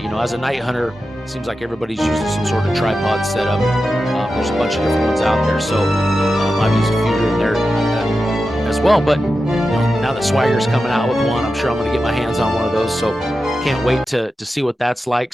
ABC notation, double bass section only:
X:1
M:2/4
L:1/8
Q:1/4=129
K:Cm
V:1 name="Double bass section" clef=bass
F,,,2 G,,,2 | C,,3 z | E,, A,,, G,,, F,,, | G,,,2 G,,, =B,,, |
C,,2 D,,2 | E,,2 E,,2 | [K:Dm] G,,,4 | A,,,2 B,,,2 |
B,,,2 A,,,2 | D,,3 z | F,,, B,,, A,,, G,,, | A,,, B,,, A,,, ^C,, |
D,,2 D,,2 | F,,,2 F,,,2 | [K:Gphr] D,,2 C,,2 |]